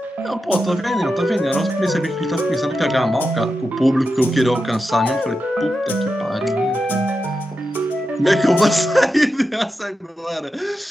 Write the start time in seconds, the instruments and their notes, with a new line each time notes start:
Already playing: balafon A4, bansuri C#5
0.03 balafon C#5
0.18 balafon A3
0.51 balafon G3, shaker
0.69 balafon A4
0.85 bansuri B5
1.03 balafon G4, bansuri D5
1.19 balafon G4, bansuri B4
1.37 bansuri C#5, shaker
1.53 balafon G3, shaker
1.70 balafon C#5, bansuri D5, shaker
1.86 balafon D3, bansuri B4, shaker
2.04 bansuri A4, shaker
2.20 balafon D4
2.37 balafon F#4 A4, bansuri C#5, shaker
2.54 bansuri D5, shaker
2.71 balafon D4, bansuri E5
2.87 balafon D3
3.21 balafon E3, shaker
3.39 balafon F#4
3.71 balafon E4
3.88 balafon E4
4.06 balafon G4, shaker
4.22 balafon E3, shaker
4.39 balafon A4, shaker
4.55 balafon A3, shaker
4.73 shaker
4.89 balafon A4, bansuri A5
5.06 balafon C#5 E5, bansuri C#5, shaker
5.22 bansuri A4, shaker
5.40 balafon A4, bansuri B4
5.57 balafon A3
5.74 bansuri C#5
5.89 balafon G3, bansuri B4, shaker
6.07 balafon A4, bansuri D5
6.41 balafon G4, bansuri E5
6.57 balafon G4, bansuri F#5
6.74 balafon B4, bansuri G5, shaker
6.90 balafon G3, shaker
7.07 balafon C#5, shaker
7.23 balafon D3, shaker
7.41 shaker
7.57 balafon D4
7.75 balafon F#4 A4, shaker
7.91 bansuri E5, shaker
8.09 balafon D4, bansuri D5
8.24 balafon D3, bansuri E5
8.57 balafon E3, shaker
8.76 balafon F#4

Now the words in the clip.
Eu, pô, tô vendendo, tô vendendo. Eu comecei a ver que ele tava começando a pegar mal, cara, com o público que eu queria alcançar mesmo. Eu falei, puta que pariu, né, cara? Como é que eu vou sair dessa agora?